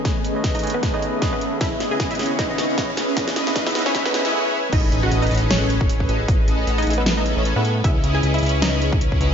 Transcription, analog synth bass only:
X:1
M:4/4
L:1/16
Q:"Swing 16ths" 1/4=154
K:Alyd
V:1 name="Analog synth bass" clef=bass
z16 | z16 | z16 | A,,,2 A,,,2 A,,,2 A,,,8 A,,,2 |
A,,,2 A,,,2 A,,,2 A,,,4- A,,, A,,,2 A,,3 | C,,2 C,,2 C,,2 C,,8 C,,2 |]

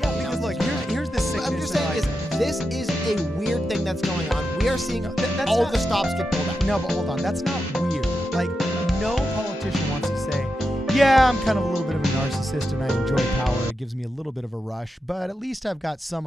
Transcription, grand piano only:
X:1
M:4/4
L:1/16
Q:"Swing 16ths" 1/4=105
K:Aphr
V:1 name="Grand piano"
e4 c4 c4 d4 | e4 d6 z4 c2- | c2 z2 d4 e2 f d c3 c | d4 z2 c4 B2 c4 |
e6 c6 d2 c2- | c4 z6 B2 c4 |]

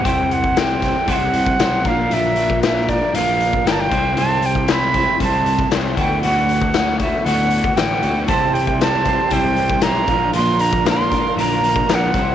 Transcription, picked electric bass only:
X:1
M:4/4
L:1/8
Q:1/4=116
K:Clyd
V:1 name="Picked electric bass" clef=bass
C,,4 C,,2 B,,, _B,,, | _B,,,4 B,,,2 G,,, C,, | C,,4 C,,2 C,, D,, | D,,4 D,,2 A,,, D,, |
C,,4 C,,2 B,,, _B,,, | _B,,,4 B,,,2 B,,, C,, |]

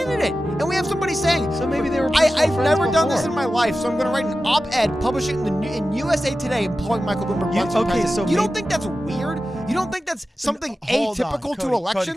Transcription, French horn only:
X:1
M:6/8
L:1/16
Q:3/8=50
K:Eb
V:1 name="French horn"
G2 A F G4 F2 E2 | [K:Gm] G3 E F2 E4 D2 | ^F3 D E2 D4 C2 | F4 E2 D2 C2 A,2 |]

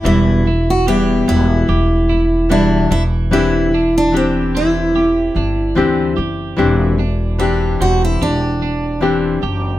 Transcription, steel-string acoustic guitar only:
X:1
M:4/4
L:1/16
Q:"Swing 16ths" 1/4=74
K:Clyd
V:1 name="Steel-string acoustic guitar"
E3 F G2 E6 D2 E2 | E3 D C2 E8 z2 | z4 D2 F E D6 z2 |]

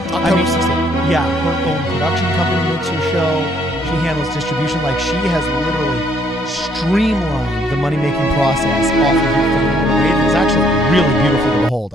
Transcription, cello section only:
X:1
M:4/4
L:1/8
Q:1/4=62
K:C#dor
V:1 name="Cello section"
C B, C2 A, B, C2 | D6- D F | E4 D4 |]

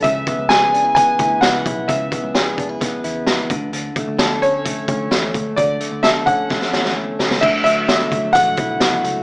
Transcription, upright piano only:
X:1
M:4/4
L:1/8
Q:1/4=130
K:Dlyd
V:1 name="Upright piano"
e2 g2 g2 f2 | e2 z6 | z3 c4- c | d2 e f3 z2 |
e e3 f4 |]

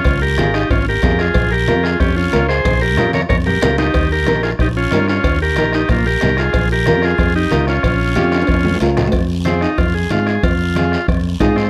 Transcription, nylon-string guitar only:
X:1
M:4/4
L:1/8
Q:1/4=185
K:Fm
V:1 name="Nylon-string guitar"
z2 [DFA] z3 [DFA] z | z2 [DFB] z3 [DFB] z | z2 [DFB] z3 [DFB] z | z2 [EGB] z3 [EGB] z |
z2 [EGB] z3 [EGB] z | z2 [DFB] z3 [DFB] z | z2 [DFG] z3 [DFB] z | z2 [CFA] z3 [CFA] z |
z2 [CFA] z3 [CFA] z |]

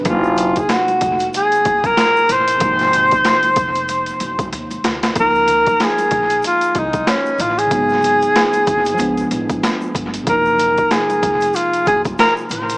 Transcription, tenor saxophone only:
X:1
M:4/4
L:1/16
Q:"Swing 16ths" 1/4=94
K:Db
V:1 name="Tenor saxophone"
F3 A G4 A3 B3 c2- | c12 z4 | B4 A4 F2 E2 D2 F A- | A8- A3 z4 z |
B4 A4 F2 A2 B2 c2 |]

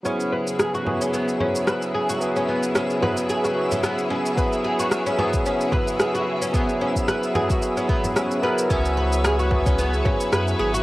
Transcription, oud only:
X:1
M:4/4
L:1/16
Q:"Swing 16ths" 1/4=111
K:C#m
V:1 name="Oud"
C2 B z G F2 C B, z C2 B z G F- | F C B, z C2 B z G F2 C B, z C2 | B z G F2 C B, z C2 B z G F2 C | B, z C2 B z G F2 C B, z C2 B z |
C2 B z G F2 C B, z C2 B z G F |]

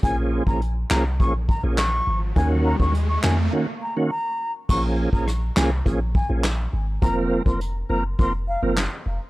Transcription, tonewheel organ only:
X:1
M:4/4
L:1/16
Q:1/4=103
K:Bbm
V:1 name="Tonewheel organ"
[F,B,DA]3 [F,B,DA] z2 [F,B,DA] z [F,B,DA] z2 [F,B,DA] z4 | [E,B,DG]3 [E,B,DG] z2 [E,B,DG] z [E,B,DG] z2 [E,B,DG] z4 | [F,B,DA]3 [F,B,DA] z2 [F,B,DA] z [F,B,DA] z2 [F,B,DA] z4 | [F,B,CB]3 [F,B,CB] z2 [F,B,CB] z [F,B,CB] z2 [F,B,CB] z4 |]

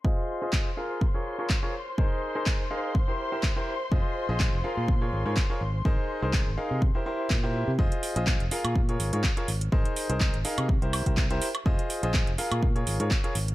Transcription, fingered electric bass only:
X:1
M:4/4
L:1/16
Q:"Swing 16ths" 1/4=124
K:Fm
V:1 name="Fingered electric bass" clef=bass
z16 | z16 | F,,, z2 B,,,2 F,,, z B,,3 A,,, A,, z2 A,,,2 | z3 C,,2 A,,, z C,2 z3 B,,3 C, |
F,,, z2 B,,,2 F,,, z B,,3 A,,, A,, z2 A,,,2 | A,,, z2 C,,2 A,,, z C,2 C,,2 C,,3 z2 | F,,, z2 B,,,2 F,,, z B,,3 A,,, A,, z2 A,,,2 |]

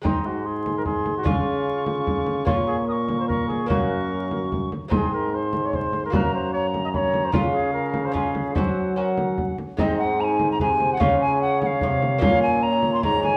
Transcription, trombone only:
X:1
M:3/4
L:1/8
Q:1/4=148
K:Abmix
V:1 name="Trombone" clef=bass
A,,6 | D,6 | B,,6 | G,,4- G,, z |
A,,6 | G,,6 | D,6 | G,4- G, z |
A,,4 C,2 | D,4 C,2 | B,,4 A,,2 |]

